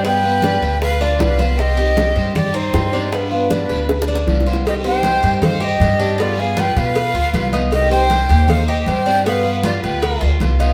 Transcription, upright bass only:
\new Staff \with { instrumentName = "Upright bass" } { \clef bass \time 4/4 \key g \phrygian \tempo 4 = 156 g,4. d,4. c,4~ | c,4. g,4. g,4~ | g,4. d,4. c,4~ | \key c \minor c,4. g,4. g,4~ |
g,4. b,4 d,8 c,4~ | c,4. ees,4. g,4~ | g,4. d,4 d,8 c,4 | }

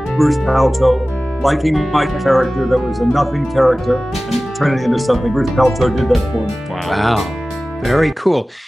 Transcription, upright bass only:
\new Staff \with { instrumentName = "Upright bass" } { \clef bass \time 6/8 \key c \mixolydian \tempo 4. = 59 c,2~ c,8 a,,8 | b,,2~ b,,8 gis,,8 | a,,4. a,,4 cis,8 | d,2~ d,8 g,,8 | }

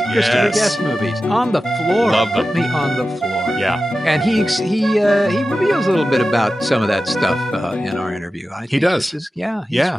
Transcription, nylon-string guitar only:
\new Staff \with { instrumentName = "Nylon-string guitar" } { \time 7/8 \key b \minor \tempo 4 = 134 << { r8 <d fis a d' fis'>8 r8 <d fis a d' fis'>8 r8 <d fis a d' fis'>8 <d fis a d' fis'>8 | r8 <d fis b d' fis'>8 r8 <d fis b d' fis'>8 r8 <d fis b d' fis'>8 <d fis b d' fis'>8 | r8 <d fis b d' fis'>8 r8 <d fis b d' fis'>8 r8 <d fis b d' fis'>8 <d fis b d' fis'>8 | r8 <d fis a d' fis'>8 r8 <d fis a d' fis'>8 r8 <d fis a d' fis'>8 <d fis a d' fis'>8 |
r8 <d fis b d' fis'>8 r8 <d fis b d' fis'>8 r8 <d fis b d' fis'>8 <d fis b d' fis'>8 | <fis b d' fis'>8 r2. | } \\ { a,4 d4 a,4 r8 | b,4 fis,4 b,4 r8 | fis,4 b,4 fis,4 r8 | d4 a,4 d4 r8 |
b,4 fis,4 b,4 r8 | r2. r8 | } >> }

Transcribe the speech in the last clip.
Christopher Guest movies on the floor. Love Put me on the floor. Yeah, and he he uh, he reveals a little bit about some of that stuff uh, in our interview. I think does. is- yeah, he's Yeah.